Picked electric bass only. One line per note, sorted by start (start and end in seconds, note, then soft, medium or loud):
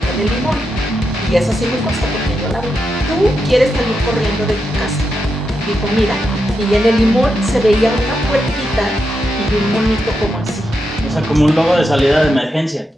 0.02 0.14 F1 medium
0.15 0.26 D1 medium
0.28 0.39 E1 medium
0.40 0.51 D1 medium
0.52 0.64 D1 loud
0.66 0.77 D1 medium
0.77 0.89 G1 medium
0.89 1.01 D1 medium
1.01 1.13 D1 medium
1.14 1.26 D1 medium
1.26 1.50 D1 medium
1.51 1.63 D1 medium
1.64 1.76 F1 medium
1.77 1.88 D1 medium
1.88 2.00 D1 loud
2.01 2.13 G1 loud
2.14 2.25 D2 medium
2.26 2.37 G1 medium
2.39 2.62 G1 medium
2.63 2.75 G1 medium
2.76 2.99 F2 medium
3.00 3.11 G1 loud
3.12 3.24 G1 medium
3.25 3.37 G1 medium
3.38 3.49 G1 medium
3.50 3.62 G1 medium
3.63 3.74 G1 medium
3.75 3.98 A1 medium
3.99 4.11 A#1 medium
4.11 4.23 G1 medium
4.24 4.36 A1 medium
4.36 4.48 G1 medium
4.49 4.61 G1 loud
4.61 4.73 G1 medium
4.74 4.85 C2 medium
4.86 4.98 G1 medium
5.00 5.11 G1 medium
5.12 5.24 G1 medium
5.24 5.47 G1 medium
5.49 5.61 G1 medium
5.62 5.73 A#1 medium
5.74 5.86 G1 medium
5.87 5.98 G1 loud
5.98 6.10 C2 loud
6.11 6.23 G2 medium
6.24 6.35 C2 medium
6.37 6.60 C2 medium
6.62 6.73 C2 medium
6.73 6.97 A#2 medium
6.98 7.10 C2 loud
7.11 7.22 C2 medium
7.23 7.35 C2 medium
7.36 7.47 C2 medium
7.48 7.60 C2 medium
7.60 7.72 C2 medium
7.72 7.96 D2 medium
7.98 8.21 D2 loud
8.23 8.46 C2 medium
8.48 8.60 G2 loud
8.60 8.72 C2 loud
8.73 8.96 G2 loud
8.98 9.45 C2 loud
9.48 9.71 A#1 medium
9.72 9.84 D2 medium
9.85 9.97 D2 loud
9.98 10.39 D1 medium
10.48 10.89 F1 medium
10.99 11.39 D1 medium
11.47 11.88 D1 medium
11.98 12.19 D1 medium
12.23 12.38 D1 medium